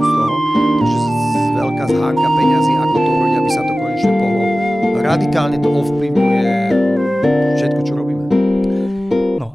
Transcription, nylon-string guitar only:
0.00 0.78 D#3 medium
0.00 0.27 A#3 medium
0.00 0.27 D4 medium
0.00 0.27 G4 medium
0.55 1.30 A#3 medium
0.55 1.30 D4 medium
0.55 1.31 G4 medium
0.80 1.85 A#2 medium
1.34 1.83 A#3 medium
1.34 1.84 D4 soft
1.34 1.84 G4 medium
1.88 2.92 D#3 medium
1.88 2.22 C4 soft
1.88 2.23 F4 medium
1.88 2.23 A#4 medium
2.42 2.91 C4 medium
2.42 2.91 F4 medium
2.42 2.91 A#4 medium
2.94 3.99 D#3 medium
2.94 3.98 C4 medium
2.94 3.98 F4 medium
2.94 3.98 A#4 medium
4.03 5.07 G3 medium
4.03 4.56 A#3 medium
4.03 4.56 F4 medium
4.03 4.56 A4 medium
4.82 5.59 A#3 medium
4.82 5.59 F4 medium
4.82 5.59 A4 medium
5.09 6.14 D3 medium
5.62 5.97 A#3 soft
5.62 5.97 F4 medium
5.62 5.98 A4 medium
6.15 7.20 G3 medium
6.15 6.50 C4 soft
6.15 6.51 F4 medium
6.15 6.51 A#4 medium
6.70 7.04 C4 medium
6.70 7.05 F4 medium
6.70 7.05 A#4 medium
7.23 8.28 D3 medium
7.23 8.26 C4 medium
7.23 8.26 F4 soft
7.23 8.27 A#4 medium
8.30 9.35 G3 medium
8.30 8.84 C4 medium
8.30 8.84 F4 medium
8.30 8.84 A#4 medium
9.11 9.38 C4 medium
9.11 9.38 F4 medium
9.11 9.38 A#4 medium

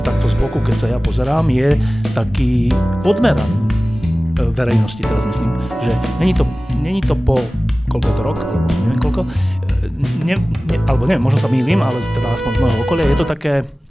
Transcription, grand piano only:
0.06 0.36 G3 medium
0.06 0.36 C4 medium
0.06 0.36 D4 medium
0.06 0.36 E4 medium
0.06 0.36 B4 medium
0.38 1.60 G3 medium
0.38 1.60 C4 medium
0.38 1.60 D4 medium
0.38 1.60 E4 medium
0.38 1.60 B4 medium
2.71 3.01 C4 medium
2.71 3.01 D4 medium
2.71 3.01 E4 medium
2.71 3.01 G4 medium
2.71 3.01 B4 medium
3.04 4.26 G3 medium
3.04 4.26 C4 medium
3.04 4.26 D4 medium
3.04 4.26 E4 medium
3.04 4.26 D5 medium
4.71 5.33 A5 medium
5.03 5.64 F#3 medium
5.03 5.64 C#4 medium
5.03 5.64 D4 medium
5.03 5.64 E4 medium
5.03 5.64 A4 loud
5.70 6.92 F#3 medium
5.70 6.92 C#4 medium
5.70 6.92 D4 medium
5.70 6.92 E4 medium
5.70 6.92 F#4 medium
8.03 8.34 F#3 medium
8.03 8.34 C#4 medium
8.03 8.34 D4 medium
8.03 8.34 E4 medium
8.03 8.34 G#4 medium
8.36 9.59 F#3 medium
8.36 9.59 C#4 medium
8.36 9.59 D4 medium
8.36 9.59 E4 medium
8.36 9.59 B4 medium
10.70 11.62 A3 medium
10.70 11.62 C4 medium
10.70 11.62 E4 medium
10.70 11.62 G4 medium
10.70 11.62 B4 medium
11.69 12.16 A3 medium
11.69 12.16 C4 medium
11.69 12.17 E4 medium
11.69 12.17 G4 medium
11.69 12.17 D5 medium
12.21 13.01 A3 medium
12.21 13.01 C4 soft
12.21 13.03 E4 medium
12.21 13.03 G4 medium
12.21 13.01 B4 medium
13.03 13.31 A3 medium
13.03 13.31 C4 medium
13.03 13.31 D#4 medium
13.03 13.31 F#4 medium
13.03 13.31 B4 loud

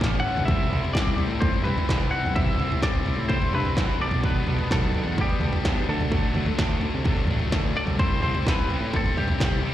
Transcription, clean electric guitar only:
0.00 0.19 D5 loud
0.20 0.45 F#5 medium
0.45 0.90 E5 medium
0.93 1.42 D5 medium
1.41 1.63 C5 loud
1.64 2.13 B4 medium
2.11 2.35 F#5 medium
2.35 2.83 E5 medium
2.83 3.28 D5 medium
3.29 3.53 C5 medium
3.55 4.01 B4 medium
4.02 4.25 D5 medium
4.25 4.68 B4 medium
4.72 5.15 A4 medium
5.21 5.89 G4 medium
5.89 7.49 A4 medium
7.77 7.83 D5 medium
8.00 8.21 C5 medium
8.22 8.47 C5 medium
8.49 8.96 B4 medium
8.96 9.17 A4 medium
9.18 9.61 G4 medium

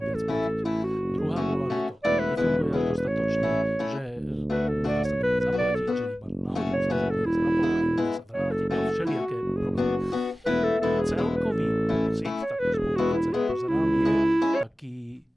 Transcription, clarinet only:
0.00 0.16 C#5 medium
0.15 0.31 A4 medium
0.32 0.66 A4 medium
0.65 0.83 E4 medium
0.83 1.20 F#4 medium
1.19 1.30 G#4 medium
1.30 1.38 G#4 medium
1.36 1.89 F#4 medium
2.04 2.21 D5 loud
2.20 2.37 B4 medium
2.37 2.64 B4 medium
2.62 2.74 F#4 medium
2.74 2.96 G#4 medium
2.97 3.10 B4 medium
3.08 3.97 C#5 medium
4.51 4.70 B4 medium
4.68 4.85 A4 medium
4.87 5.03 D5 medium
5.04 5.19 C#5 medium
5.23 5.38 B4 loud
5.41 5.55 B4 medium
5.58 5.76 D5 medium
5.75 5.94 A4 medium
5.93 6.17 B4 medium
6.73 6.94 C#5 medium
6.92 7.12 B4 medium
7.10 7.27 A4 medium
7.26 8.16 E4 loud
8.33 8.52 C#5 medium
8.51 8.69 A4 medium
8.70 9.04 A4 medium
9.05 9.22 E4 medium
9.20 9.58 F#4 medium
9.57 9.70 G#4 medium
9.70 9.77 G#4 soft
9.75 10.29 F#4 medium
10.46 10.65 B4 loud
10.63 10.80 A4 medium
10.81 11.01 A4 medium
11.00 11.16 G#4 medium
11.16 11.25 G#4 medium
11.36 11.53 B4 medium
11.51 12.24 A4 medium
12.42 12.61 C#5 medium
12.59 12.75 B4 medium
12.74 12.80 A4 medium
12.79 12.98 G#4 medium
12.96 13.13 F#4 medium
13.14 13.35 E4 medium
13.33 13.49 G#4 medium
13.49 13.70 F#4 medium
13.68 14.57 E4 loud
14.56 14.63 C#5 medium

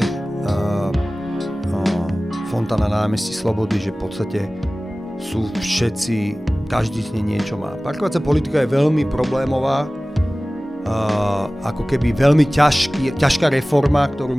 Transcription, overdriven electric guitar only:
0.00 0.93 C#3 medium
0.00 0.92 G#3 medium
0.00 0.94 C#4 medium
0.00 0.95 F4 medium
0.00 0.97 G#4 medium
0.93 2.32 G#3 medium
0.93 2.35 C#4 medium
0.93 2.32 F4 medium
0.98 2.29 G#4 medium
2.31 2.79 F4 medium
2.31 2.78 G#4 medium
2.35 2.80 C#4 soft

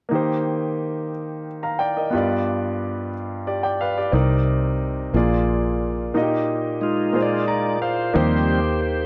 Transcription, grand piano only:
0.09 1.08 D#3 soft
0.09 2.07 A#3 soft
0.09 2.08 D#4 soft
0.13 2.10 G4 soft
0.13 1.45 C5 soft
1.63 1.79 F5 soft
1.63 1.79 A#5 soft
1.79 1.96 D5 soft
1.79 1.95 G5 soft
1.97 2.28 A#4 soft
1.97 2.28 D#5 soft
2.10 3.09 G2 soft
2.10 4.09 B3 soft
2.10 4.10 F4 soft
2.14 3.12 G4 soft
2.14 3.13 D5 soft
3.47 3.63 G4 soft
3.47 3.63 D5 soft
3.63 3.80 D5 soft
3.63 3.79 G5 soft
3.81 3.97 B4 soft
3.81 3.96 F5 soft
3.98 4.29 G4 soft
3.98 4.14 D5 soft
4.12 5.10 C3 soft
4.12 5.13 C4 soft
4.12 5.14 D#4 soft
4.12 5.15 A#4 soft
4.12 5.15 D5 medium
5.14 6.11 A#2 soft
5.14 6.12 A#3 soft
5.14 6.15 F4 soft
5.14 6.16 G#4 soft
5.14 6.16 D5 medium
6.14 7.11 A#2 soft
6.14 7.11 A#3 soft
6.14 7.15 D#4 soft
6.14 6.22 F#4 soft
6.14 7.16 D#5 medium
6.22 7.19 G4 soft
7.13 8.11 A#2 medium
7.13 8.12 A#3 soft
7.13 8.15 F4 soft
7.13 8.16 G#4 soft
7.13 7.22 C5 soft
7.22 8.19 D5 medium
7.48 7.79 A#5 soft
7.82 8.13 F5 soft
8.14 9.06 D#3 soft
8.14 9.06 A#3 medium
8.14 9.06 D#4 medium
8.14 9.06 G4 medium
8.14 9.06 C5 medium

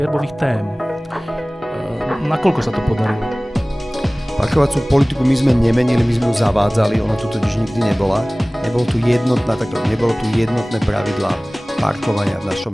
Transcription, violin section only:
0.00 1.60 E4 medium
0.00 1.60 D#5 medium
0.00 1.60 G#5 medium
1.62 3.54 G#4 medium
1.62 3.54 F#5 medium
1.62 3.54 B5 medium
3.56 5.47 B4 medium
3.56 9.32 G#5 medium
3.56 7.39 C#6 medium
3.56 5.47 D#6 medium
5.49 7.41 C#5 medium
7.43 9.35 E4 medium
7.43 9.35 D#5 medium
9.37 11.28 G#4 medium
9.37 11.28 F#5 medium
9.37 11.28 B5 medium
11.30 12.64 B4 medium
11.30 12.64 G#5 medium
11.30 12.64 C#6 medium
11.30 12.64 D#6 medium

